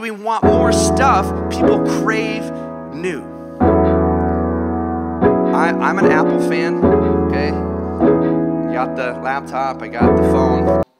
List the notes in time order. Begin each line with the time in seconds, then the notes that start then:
0.42 E2 F#3 A3 C#4 E4 G#4
1.60 E3 B3 C#4
1.65 D#4 G#4
3.61 E2 F#3 B3 C#4
3.66 E4 A4
5.21 F#3 B3 C#4 E4 G#4
6.01 F3 B3 C#4 D4 G#4
6.82 E2 F#3 A3 C#4 E4 G4
6.91 G#4
8.00 E3 B3 C#4
8.05 D#4 G#4
10.00 E2 F#3 B3 C#4
10.05 E4 A4
10.67 E4 C#5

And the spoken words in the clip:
we want more stuff, people crave new. I, I'm an Apple fan, okay? I got the laptop, I got the phone.